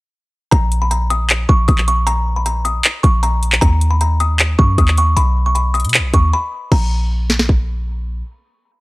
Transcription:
0.51 1.45 A#1 loud
0.51 0.79 A#5 loud
0.51 kick loud
0.51 closed hi-hat medium
0.72 closed hi-hat medium
0.82 0.89 B5 medium
0.91 1.07 A#5 medium
0.91 closed hi-hat medium
1.10 1.47 D#6 medium
1.10 closed hi-hat medium
1.30 clap loud
1.30 closed hi-hat medium
1.49 1.68 A#1 loud
1.49 1.65 C#6 medium
1.49 kick loud
1.68 2.81 A#1 loud
1.68 1.84 D#6 medium
1.68 kick loud
1.68 closed hi-hat medium
1.78 clap medium
1.88 2.03 C#6 medium
1.88 closed hi-hat medium
2.07 2.34 A#5 loud
2.07 closed hi-hat medium
2.36 2.44 B5 medium
2.46 2.61 A#5 medium
2.46 closed hi-hat medium
2.65 3.01 D#6 medium
2.65 closed hi-hat medium
2.84 clap loud
2.84 closed hi-hat medium
3.03 3.60 A#1 loud
3.03 3.19 C#6 medium
3.03 kick loud
3.03 closed hi-hat medium
3.23 3.59 A#5 loud
3.23 closed hi-hat medium
3.43 closed hi-hat medium
3.52 clap loud
3.61 4.55 D#2 loud
3.61 3.89 A#5 loud
3.61 kick loud
3.61 closed hi-hat medium
3.81 closed hi-hat medium
3.91 3.99 B5 medium
4.01 4.17 A#5 medium
4.01 closed hi-hat medium
4.20 4.57 D#6 medium
4.20 closed hi-hat medium
4.39 clap loud
4.39 closed hi-hat medium
4.59 4.77 F#2 loud
4.59 4.74 C#6 medium
4.59 kick loud
4.78 5.15 D#2 loud
4.78 4.94 D#6 medium
4.78 kick medium
4.78 closed hi-hat medium
4.88 clap medium
4.97 5.13 C#6 medium
4.97 closed hi-hat medium
5.17 5.86 B1 loud
5.17 5.44 B5 loud
5.17 closed hi-hat medium
5.46 5.54 C#6 medium
5.55 5.71 B5 medium
5.55 closed hi-hat medium
5.74 6.11 D#6 medium
5.74 closed hi-hat soft
5.80 closed hi-hat medium
5.85 6.01 B2 loud
5.85 closed hi-hat medium
5.89 closed hi-hat medium
5.94 clap loud
5.94 closed hi-hat medium
5.99 6.13 B1 loud
6.14 6.32 D#2 loud
6.14 6.30 C#6 medium
6.14 kick loud
6.14 closed hi-hat medium
6.33 6.70 B5 medium
6.72 8.22 A#1 loud
6.72 7.84 A#5 medium
6.72 kick loud
6.72 crash medium
7.30 snare medium
7.39 snare medium
7.49 kick medium

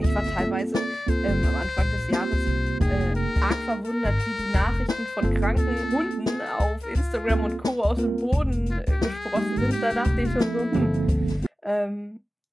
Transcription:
0.00 0.41 G1 medium
0.00 0.27 A#3 medium
0.00 0.27 C4 medium
0.00 0.28 F4 medium
0.00 0.31 A4 medium
0.00 0.08 D#5 medium
0.00 closed hi-hat medium
0.04 0.49 E5 loud
0.04 kick loud
0.24 snare soft
0.24 closed hi-hat medium
0.38 0.46 A3 medium
0.38 0.90 C4 medium
0.38 0.90 F4 medium
0.38 0.90 A4 medium
0.38 closed hi-hat medium
0.45 0.92 A#3 medium
0.59 closed hi-hat medium
0.74 1.11 D5 loud
0.74 snare loud
0.94 closed hi-hat soft
1.07 1.58 A#3 medium
1.07 1.58 C4 medium
1.07 1.59 F4 medium
1.07 1.59 A4 medium
1.07 2.12 C5 loud
1.07 kick medium
1.07 closed hi-hat medium
1.28 1.40 G1 medium
1.28 closed hi-hat soft
1.43 kick medium
1.43 closed hi-hat medium
1.62 muted upright bass stroke soft
1.62 closed hi-hat soft
1.77 2.05 A#1 medium
1.77 kick medium
1.77 closed hi-hat medium
1.97 closed hi-hat soft
2.10 2.78 A#3 medium
2.10 2.80 C4 medium
2.10 2.81 F4 medium
2.10 2.81 G4 medium
2.10 2.77 C5 loud
2.10 snare loud
2.31 kick medium
2.31 closed hi-hat medium
2.46 2.74 C2 medium
2.46 closed hi-hat medium
2.66 closed hi-hat medium
2.80 3.24 F1 loud
2.80 3.78 A#3 medium
2.80 3.78 D#4 medium
2.80 3.13 G#4 medium
2.80 3.79 G#4 medium
2.80 3.79 G5 medium
2.80 kick loud
2.80 closed hi-hat medium
3.01 closed hi-hat medium
3.15 3.80 A#4 loud
3.15 closed hi-hat medium
3.35 kick medium
3.35 closed hi-hat soft
3.50 snare loud
3.70 closed hi-hat soft
3.84 4.84 A#4 loud
3.84 closed hi-hat medium
4.05 4.16 G#1 medium
4.05 closed hi-hat soft
4.19 closed hi-hat medium
4.38 muted upright bass stroke soft
4.38 closed hi-hat soft
4.54 4.81 F1 medium
4.54 kick medium
4.54 closed hi-hat medium
4.74 closed hi-hat soft
4.88 5.28 C5 medium
4.88 snare loud
5.07 closed hi-hat medium
5.22 5.50 G1 medium
5.22 6.33 A#3 medium
5.22 6.34 C4 medium
5.22 6.34 F4 medium
5.22 6.35 A4 medium
5.22 closed hi-hat medium
5.42 closed hi-hat soft
5.57 6.22 A4 medium
5.57 kick loud
5.57 closed hi-hat medium
5.77 snare soft
5.77 closed hi-hat medium
5.90 closed hi-hat medium
6.11 closed hi-hat medium
6.26 6.77 A4 medium
6.26 snare loud
6.46 closed hi-hat soft
6.60 kick medium
6.60 closed hi-hat medium
6.80 6.95 A#4 medium
6.80 closed hi-hat soft
6.95 7.61 F4 medium
6.95 kick medium
6.95 closed hi-hat medium
7.14 closed hi-hat soft
7.28 7.54 A#3 medium
7.28 7.55 C4 medium
7.28 7.55 F4 medium
7.28 7.55 A4 medium
7.28 kick medium
7.28 closed hi-hat medium
7.49 closed hi-hat soft
7.64 snare medium
7.83 kick medium
7.83 closed hi-hat soft
7.97 8.23 A#3 medium
7.97 8.24 C4 medium
7.97 8.24 F4 medium
7.97 8.24 A#4 medium
7.97 closed hi-hat medium
8.18 closed hi-hat soft
8.32 8.76 F1 medium
8.32 kick loud
8.32 closed hi-hat medium
8.32 maracas medium
8.52 closed hi-hat medium
8.52 maracas soft
8.66 closed hi-hat medium
8.66 maracas soft
8.71 8.79 F4 medium
8.86 9.02 G4 medium
8.86 kick medium
8.86 closed hi-hat medium
8.86 maracas soft
9.02 9.59 G#4 medium
9.02 snare loud
9.02 low conga medium
9.02 maracas medium
9.21 closed hi-hat soft
9.21 maracas soft
9.35 10.33 G#3 medium
9.35 10.33 A#3 medium
9.35 10.34 D#4 medium
9.35 10.34 G4 medium
9.35 closed hi-hat medium
9.35 high conga soft
9.35 low conga medium
9.35 maracas soft
9.56 9.68 G#1 medium
9.56 9.71 A#4 loud
9.56 closed hi-hat medium
9.56 maracas soft
9.70 10.28 G4 medium
9.70 closed hi-hat medium
9.70 maracas medium
9.90 muted upright bass stroke soft
9.90 closed hi-hat medium
9.90 maracas soft
10.04 10.33 F1 medium
10.04 kick medium
10.04 closed hi-hat medium
10.04 maracas soft
10.25 10.43 F4 medium
10.25 closed hi-hat soft
10.25 high conga medium
10.25 maracas soft
10.38 10.73 F3 soft
10.38 10.72 A#3 medium
10.38 10.72 C4 soft
10.38 11.09 E4 medium
10.38 10.80 A4 medium
10.38 snare loud
10.38 maracas medium
10.59 closed hi-hat soft
10.59 high conga medium
10.59 maracas soft
10.73 11.45 G1 medium
10.73 11.31 F3 medium
10.73 11.31 A#3 medium
10.73 11.31 C4 medium
10.73 10.82 G4 medium
10.73 closed hi-hat medium
10.73 low conga medium
10.73 maracas soft
10.81 11.35 A4 medium
10.94 closed hi-hat medium
10.94 maracas soft
11.08 kick loud
11.08 closed hi-hat medium
11.08 maracas medium
11.28 snare soft
11.28 closed hi-hat medium
11.28 maracas soft
11.42 11.46 A#3 medium
11.42 11.46 C4 medium
11.42 closed hi-hat medium
11.42 maracas soft

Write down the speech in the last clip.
Ich war teilweise ähm, am Anfang des Jahres äh, arg verwundert, wie die Nachrichten von kranken Hunden auf Instagram und Co. aus dem Boden äh, gesprossen sind. Da dachte ich schon so, hm, ähm,